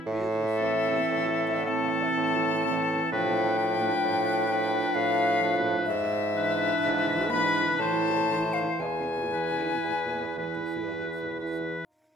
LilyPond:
<<
  \new Staff \with { instrumentName = "Flute" } { \time 3/4 \key a \minor \tempo 4 = 61 e''4. a''4. | g''2 f''4 | e''4. b''8 a''8. f''16 | gis''2 r4 | }
  \new Staff \with { instrumentName = "Oboe" } { \time 3/4 \key a \minor r8 a'4 a'4 a'8 | b'8 b'4 b'4 b'8 | r8 b'4 b'8 c''8 c''8 | r8 b'4 b'4 b'8 | }
  \new Staff \with { instrumentName = "Clarinet" } { \time 3/4 \key a \minor r8 c'4 c'4 c'8 | d'8 d'4 d'4 d'8 | r8 d'4 d'8 e'8 e'8 | r8 e'4 e'4 e'8 | }
  \new Staff \with { instrumentName = "French horn" } { \clef bass \time 3/4 \key a \minor r8 e4 e4 e8 | f8 f4 f4 f8 | r8 e4 e8 e8 e8 | r8 e4 e4 e8 | }
  \new Staff \with { instrumentName = "Bassoon" } { \clef bass \time 3/4 \key a \minor a,4 a,4 a,4 | a,4 a,4 a,4 | gis,4 gis,4 a,4 | e,4 e,4 e,4 | }
>>